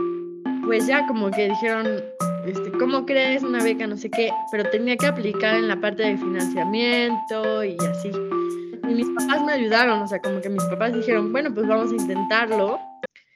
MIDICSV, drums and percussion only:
0, 0, Header, 1, 2, 480
1, 0, Start_track
1, 0, Key_signature, -1, "major"
1, 0, Tempo, 698487
1, 1517, Time_signature, 4, 2, 24, 8
1, 8973, End_track
2, 0, Start_track
2, 0, Title_t, "Drums"
2, 549, Note_on_c, 9, 82, 68
2, 618, Note_off_c, 9, 82, 0
2, 912, Note_on_c, 9, 82, 21
2, 981, Note_off_c, 9, 82, 0
2, 1153, Note_on_c, 9, 82, 19
2, 1222, Note_off_c, 9, 82, 0
2, 1514, Note_on_c, 9, 82, 63
2, 1582, Note_off_c, 9, 82, 0
2, 2474, Note_on_c, 9, 82, 69
2, 2542, Note_off_c, 9, 82, 0
2, 2838, Note_on_c, 9, 82, 21
2, 2907, Note_off_c, 9, 82, 0
2, 3077, Note_on_c, 9, 82, 21
2, 3145, Note_off_c, 9, 82, 0
2, 3434, Note_on_c, 9, 82, 67
2, 3503, Note_off_c, 9, 82, 0
2, 4398, Note_on_c, 9, 82, 76
2, 4467, Note_off_c, 9, 82, 0
2, 4759, Note_on_c, 9, 82, 22
2, 4828, Note_off_c, 9, 82, 0
2, 5000, Note_on_c, 9, 82, 21
2, 5068, Note_off_c, 9, 82, 0
2, 5359, Note_on_c, 9, 82, 66
2, 5428, Note_off_c, 9, 82, 0
2, 5485, Note_on_c, 9, 82, 22
2, 5554, Note_off_c, 9, 82, 0
2, 5841, Note_on_c, 9, 82, 24
2, 5910, Note_off_c, 9, 82, 0
2, 6200, Note_on_c, 9, 82, 21
2, 6269, Note_off_c, 9, 82, 0
2, 6319, Note_on_c, 9, 82, 75
2, 6387, Note_off_c, 9, 82, 0
2, 6922, Note_on_c, 9, 82, 21
2, 6991, Note_off_c, 9, 82, 0
2, 7041, Note_on_c, 9, 82, 22
2, 7109, Note_off_c, 9, 82, 0
2, 7164, Note_on_c, 9, 82, 21
2, 7233, Note_off_c, 9, 82, 0
2, 7279, Note_on_c, 9, 82, 62
2, 7348, Note_off_c, 9, 82, 0
2, 8237, Note_on_c, 9, 82, 67
2, 8306, Note_off_c, 9, 82, 0
2, 8602, Note_on_c, 9, 82, 21
2, 8671, Note_off_c, 9, 82, 0
2, 8973, End_track
0, 0, End_of_file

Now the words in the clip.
pues ya como que dijeron, este, ¿cómo crees una beca? No sé qué, pero tenía que aplicar en la parte de financiamiento y así. Y mis papás me ayudaron, o sea, como que mis papás dijeron, bueno, pues vamos a intentarlo.